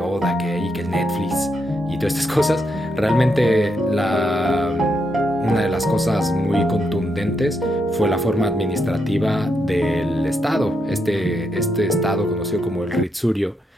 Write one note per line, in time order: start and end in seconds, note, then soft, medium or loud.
0.00 0.17 C3 soft
0.00 0.19 G3 soft
0.00 0.18 C4 soft
0.00 0.23 E4 soft
0.00 0.20 A#4 soft
0.00 0.23 C5 medium
0.00 0.23 G5 medium
0.22 1.28 F2 soft
0.22 0.91 F5 medium
0.22 0.97 A#5 medium
0.58 1.29 G#3 soft
0.93 1.30 F3 soft
0.93 1.28 C5 medium
0.93 1.29 G#5 medium
1.31 2.35 C#2 medium
1.31 1.99 C#5 medium
1.31 1.99 G#5 medium
1.68 2.36 D#3 medium
2.03 2.37 C#3 medium
2.38 3.39 D#2 medium
2.38 3.04 D#5 medium
2.38 3.07 A#5 loud
2.73 3.40 G3 soft
3.09 3.42 D#3 soft
3.09 3.40 C#5 medium
3.09 3.40 A#5 medium
3.43 4.42 G#2 medium
3.43 3.75 D#4 medium
3.43 3.78 C5 medium
3.77 4.43 C3 medium
3.77 4.09 F4 medium
3.77 4.12 C#5 medium
4.11 4.44 G#3 medium
4.11 4.44 G4 medium
4.11 4.43 D#5 medium
4.45 5.47 C#2 medium
4.45 4.78 G#4 medium
4.45 4.81 F5 medium
4.79 5.48 F3 soft
4.79 5.13 C5 medium
4.79 5.16 G#5 medium
5.14 5.48 C#3 medium
5.14 5.48 G#4 medium
5.14 5.47 F5 medium
5.48 6.53 C2 medium
5.48 5.83 A#4 medium
5.48 5.82 G5 medium
5.83 6.54 E3 medium
5.83 6.18 C#5 medium
5.83 6.17 A#5 medium
6.19 6.55 C3 soft
6.19 6.54 A#4 medium
6.19 6.56 G5 medium
6.54 8.72 F2 medium
6.54 7.98 G#4 medium
6.54 7.97 F5 medium
6.91 7.63 G#3 soft
7.27 8.71 F3 soft
7.62 8.38 G#3 soft
7.62 8.02 A#4 medium
8.00 8.74 C3 soft
8.00 8.36 F4 medium
8.00 8.36 G#5 medium
8.37 8.75 G#3 soft
8.37 8.76 F4 medium
8.37 8.73 F5 medium
8.75 10.86 A#2 soft
8.75 9.11 D#3 soft
8.75 9.51 C4 medium
9.13 9.83 D#3 soft
9.46 9.81 C#4 medium
9.82 10.87 D#3 soft
9.82 10.20 D#4 medium
10.18 10.51 C#4 medium
10.53 11.55 A3 soft
10.53 11.61 D#4 medium
10.90 11.57 A2 soft
11.24 11.92 F3 soft
11.56 12.92 A2 soft
11.56 11.89 F4 medium
11.90 12.93 F3 soft
11.90 12.23 A4 medium
12.24 12.57 F4 medium
12.58 12.92 F4 medium
12.93 13.03 A#2 medium
12.93 13.03 F3 medium
12.93 13.03 C4 medium